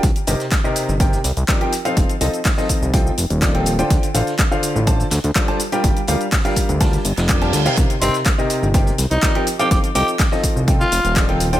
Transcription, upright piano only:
\new Staff \with { instrumentName = "Upright piano" } { \time 4/4 \key c \dorian \tempo 4 = 124 r8 <c c' ees' g' bes' ees''>16 r8 <c c' ees' g' bes' ees''>8 r16 <c c' ees' g' bes' g''>16 r8. <f c' ees' g' bes' d''>16 <f c' ees' g' bes' g''>16 r16 <f c' ees' f' a' f''>16~ | <f c' ees' f' a' f''>16 r16 <f c' ees' f' a' ees''>16 r8 <f c' ees' f' a' ees''>8 r16 <f c' ees' f' a' g''>16 r8. <f c' ees' f' a' d''>16 <f c' ees' f' a' g''>16 r16 <d d' f' a' c'' g''>16~ | <d d' f' a' c'' g''>16 r16 <d d' f' a' c'' f''>16 r8 <d d' f' a' c'' f''>8 r16 <d d' f' a' c'' a''>16 r8. <g d' f' a' c'' d''>16 <g d' f' a' c'' a''>16 r16 <g d' f' g' bes' g''>16~ | <g d' f' g' bes' g''>16 r16 <g d' f' g' bes' f''>16 r8 <g d' f' g' bes' f''>8 r16 <g d' f' g' bes' a''>16 r8. <g d' f' g' bes' d''>16 <g d' f' g' bes' a''>16 r16 <c c' ees' g' bes' f''>16~ |
<c c' ees' g' bes' f''>16 r16 <c c' ees' g' bes' ees''>16 r8 <c c' ees' g' bes' ees''>8 r16 <c c' ees' g' bes' g''>16 r8. <f c' ees' g' bes' d''>16 <f c' ees' g' bes' g''>16 r16 <f c' ees' f' a' f''>16~ | <f c' ees' f' a' f''>16 r16 <f c' ees' f' a' ees''>16 r8 <f c' ees' f' a' ees''>8 r16 <f c' ees' f' a' g''>16 r8. <f c' ees' f' a' d''>16 <f c' ees' f' a' g''>16 r16 <d d' f' a' c'' g''>16 | }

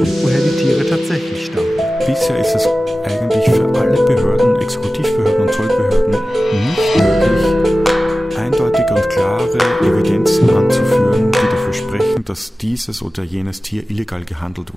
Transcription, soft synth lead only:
\new Staff \with { instrumentName = "Soft synth lead" } { \time 4/4 \key e \minor \tempo 4 = 138 b'2. r4 | e''2. dis''8 e''8 | b'2. r4 | c''2 b'8 a'8 r4 |
r1 | r1 | r1 | }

